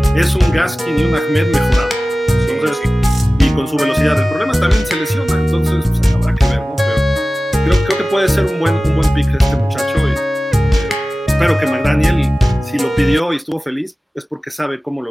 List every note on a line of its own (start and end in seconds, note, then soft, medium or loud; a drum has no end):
0.00 0.34 C#2 medium
0.00 1.40 C#4 medium
0.00 0.91 D#4 medium
0.00 0.22 G#4 medium
0.00 0.41 G#4 medium
0.00 kick medium
0.04 shaker medium
0.23 open hi-hat medium
0.23 shaker soft
0.41 0.55 B1 loud
0.41 2.75 B2 medium
0.41 1.53 G#4 medium
0.41 kick loud
0.41 mid tom medium
0.41 shaker soft
0.78 1.91 B3 medium
0.78 1.55 A#4 loud
0.78 open hi-hat medium
0.78 shaker medium
0.97 1.12 B1 medium
0.97 shaker soft
1.16 2.28 D#4 medium
1.16 shaker soft
1.35 mid tom medium
1.35 shaker soft
1.53 1.68 B1 medium
1.53 3.02 G#4 medium
1.53 1.92 B4 loud
1.53 open hi-hat medium
1.53 shaker medium
1.72 kick loud
1.72 shaker soft
1.91 2.66 B3 medium
1.91 2.68 A#4 loud
1.91 finger snap medium
1.91 shaker soft
2.10 shaker soft
2.28 2.43 B1 medium
2.28 3.78 D#4 medium
2.28 mid tom medium
2.28 open hi-hat medium
2.28 shaker medium
2.47 shaker soft
2.66 4.52 B3 medium
2.66 3.22 G#4 medium
2.66 shaker soft
2.85 3.34 B1 medium
2.85 shaker soft
3.03 4.40 G#4 medium
3.03 kick medium
3.03 open hi-hat soft
3.03 shaker medium
3.06 open hi-hat soft
3.08 open hi-hat medium
3.11 open hi-hat medium
3.13 open hi-hat medium
3.15 open hi-hat medium
3.17 open hi-hat medium
3.20 mid tom medium
3.20 open hi-hat medium
3.20 shaker soft
3.40 3.55 D#2 loud
3.40 6.47 D#3 medium
3.40 4.69 A#4 medium
3.40 kick loud
3.40 shaker soft
3.78 4.90 D#4 medium
3.78 4.49 D#5 loud
3.78 open hi-hat medium
3.78 shaker medium
3.97 4.12 D#2 medium
3.97 shaker soft
4.16 5.28 F#4 medium
4.16 mid tom medium
4.16 shaker soft
4.53 4.68 D#2 medium
4.53 4.91 B4 loud
4.53 open hi-hat medium
4.53 shaker medium
4.71 kick loud
4.71 shaker soft
4.90 5.66 D#4 medium
4.90 6.03 A#4 medium
4.90 finger snap medium
4.90 shaker soft
5.10 mid tom medium
5.10 shaker soft
5.28 5.78 D#2 medium
5.28 6.75 F#4 medium
5.28 open hi-hat medium
5.28 shaker medium
5.48 shaker soft
5.66 7.15 D#4 medium
5.66 shaker soft
5.85 6.34 A#1 medium
5.85 shaker soft
6.03 7.31 A#4 medium
6.03 kick medium
6.03 mid tom medium
6.03 open hi-hat medium
6.03 shaker medium
6.22 shaker soft
6.41 6.56 C#2 medium
6.41 8.75 C#3 medium
6.41 7.53 G#4 medium
6.41 kick loud
6.41 shaker soft
6.78 7.90 C#4 medium
6.78 7.55 C#5 loud
6.78 mid tom medium
6.78 open hi-hat medium
6.78 shaker medium
6.97 7.12 C#2 medium
6.97 shaker soft
7.16 8.28 D#4 medium
7.16 shaker soft
7.35 shaker soft
7.53 7.68 C#2 medium
7.53 9.02 G#4 medium
7.53 7.90 A#4 loud
7.53 open hi-hat medium
7.53 shaker medium
7.72 kick loud
7.72 mid tom medium
7.72 shaker soft
7.91 8.65 C#4 medium
7.91 8.30 G#4 loud
7.91 finger snap medium
7.91 shaker soft
8.10 shaker soft
8.28 8.43 C#2 loud
8.28 10.15 D#4 medium
8.28 8.67 A#4 medium
8.28 open hi-hat medium
8.28 shaker medium
8.47 shaker soft
8.66 9.78 C#4 medium
8.66 9.22 G#4 medium
8.66 mid tom medium
8.66 shaker soft
8.84 9.34 C#2 medium
8.84 shaker soft
9.03 9.41 G#4 medium
9.03 kick medium
9.03 open hi-hat medium
9.03 shaker medium
9.22 shaker soft
9.40 9.55 C#2 loud
9.40 11.75 C#3 medium
9.40 10.53 G#4 medium
9.40 kick loud
9.40 shaker soft
9.59 mid tom medium
9.78 10.90 C#4 medium
9.78 10.54 C#5 loud
9.78 open hi-hat medium
9.78 shaker medium
9.97 10.12 C#2 loud
9.97 shaker soft
10.16 11.28 D#4 medium
10.16 shaker soft
10.35 shaker soft
10.53 10.68 C#2 medium
10.53 12.02 G#4 medium
10.53 10.91 A#4 loud
10.53 mid tom medium
10.53 open hi-hat medium
10.53 shaker medium
10.72 kick medium
10.72 shaker soft
10.90 11.66 C#4 medium
10.90 11.27 G#4 medium
10.90 finger snap medium
10.90 shaker soft
11.10 shaker soft
11.28 11.43 C#2 loud
11.28 12.90 D#4 medium
11.28 11.99 D#5 loud
11.28 open hi-hat medium
11.28 shaker medium
11.47 mid tom medium
11.47 shaker soft
11.66 13.20 C#4 medium
11.66 shaker soft
11.84 12.34 C#2 medium
11.84 shaker soft
12.03 12.41 G#4 medium
12.03 kick medium
12.03 open hi-hat medium
12.03 shaker medium
12.23 shaker soft
12.41 12.56 B1 loud
12.41 13.20 B2 medium
12.41 13.20 G#4 medium
12.41 kick loud
12.41 mid tom medium
12.41 shaker soft
12.79 13.20 B3 medium
12.79 13.20 A#4 loud
12.79 open hi-hat medium
12.79 shaker medium
12.97 13.12 B1 medium
12.97 shaker soft
13.16 13.20 D#4 medium
13.16 shaker soft